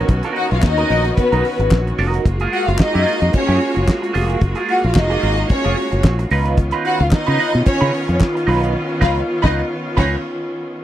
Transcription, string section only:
Already playing: D#3 B3 C#4 F#4
2.24 G#3 A#3 F4 F#4
6.31 D#3 B3 C#4 F4

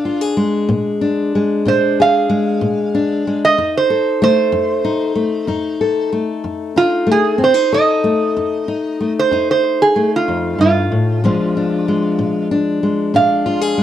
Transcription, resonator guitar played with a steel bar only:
Already playing: F5
1.68 C5
2.02 F5
3.45 D#5
3.77 C5
4.24 C5
6.77 F4
7.12 G#4
7.44 C5
7.74 D#5
9.19 C5
9.51 C5
9.82 G#4
10.16 F4
10.61 F4
13.16 F5

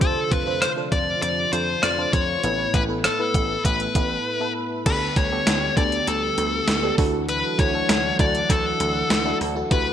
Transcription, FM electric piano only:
Already playing: D4 F4 A4 C5
0.46 D4 F4 A4 C5
0.76 D4 F4 A4 C5
1.52 D4 F4 A4 C5
1.98 D4 F4 A4 C5
2.43 A2 B3 E4 A4 B4
2.88 B3 E4 A4 B4
3.19 B3 E4 A4 B4
3.94 B3 E4 A4 B4
4.40 B3 E4 A4 B4
4.86 D3 B3 D4 G4 A4
5.31 B3 D4 G4 A4
5.76 B3 D4 G4 A4
6.83 B3 D4 G4 A4
6.97 D3 D4 E4 F#4 A4
7.73 D4 E4 F#4 A4
8.19 D4 E4 F#4 A4
9.25 D4 E4 F#4 A4
9.55 D4 E4 F#4 A4
9.70 D3 E4 F#4 G4 B4

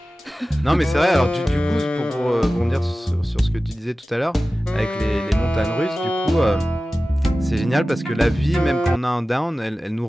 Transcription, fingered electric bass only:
0.50 D2
0.67 D2
1.15 F2
1.31 muted fingered electric bass stroke
1.47 F2
2.43 F3
2.59 F2
3.07 F2
3.23 A#1
3.39 A1
4.35 A1
4.52 A1
5.00 C2
5.16 muted fingered electric bass stroke
5.32 E1
6.28 E2
6.44 E1
6.93 E1
7.09 C#2
7.25 D2
8.21 D2
8.37 D2
8.86 F2

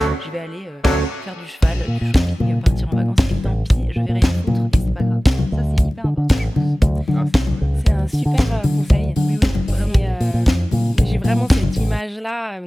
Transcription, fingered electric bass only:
Already playing: D2
0.85 D2
1.62 A#1
1.88 A#2
2.01 A#2
2.15 F2
2.40 A#2
2.66 A#1
2.92 A#2
3.18 G1
3.44 A1
3.70 A#1
3.96 A#2
4.09 A#2
4.22 F2
4.47 A#2
4.73 A#1
5.00 A#2
5.25 C2
5.52 D2
6.04 D3
6.17 D3
6.30 A1
6.56 D3
6.82 D2
7.08 D3
7.34 B1
7.61 C#2
7.86 D2
8.13 D3
8.25 D3
8.38 A1
8.64 D3
8.90 D2
9.16 D3
9.42 F#1
9.68 G1
9.94 A#1
10.20 A#2
10.34 A#2
10.46 F2
10.72 A#2
10.98 A#1
11.24 A#2
11.50 G1
11.76 A1

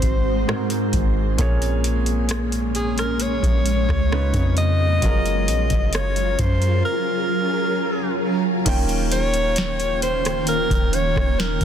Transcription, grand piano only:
Already playing: G#2 G#3 F#4 A#4 C5
0.48 G#2 G#3 F#4 A#4 C5
1.38 A#2 A#3 C#4 G#4 C#5
4.11 C#3 C#4 D#4 F4 B4
5.02 F#3 C#4 F4 G#4 A#4
8.65 D#3 A#3 C#4 F4 G5

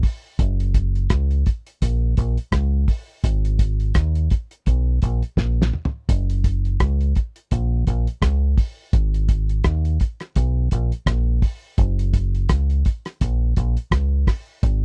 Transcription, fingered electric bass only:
0.39 F#1
1.11 C#2
1.82 A#1
2.18 A#1
2.53 C#2
3.24 G#1
3.96 D#2
4.67 B1
5.03 A#1
5.38 A#1
6.09 F#1
6.80 C#2
7.52 A#1
7.88 A#1
8.22 C#2
8.94 G#1
9.65 D#2
10.37 B1
10.72 A#1
11.07 A#1
11.78 F#1
12.50 C#2
13.22 A#1
13.57 A#1
13.92 C#2
14.63 G#1

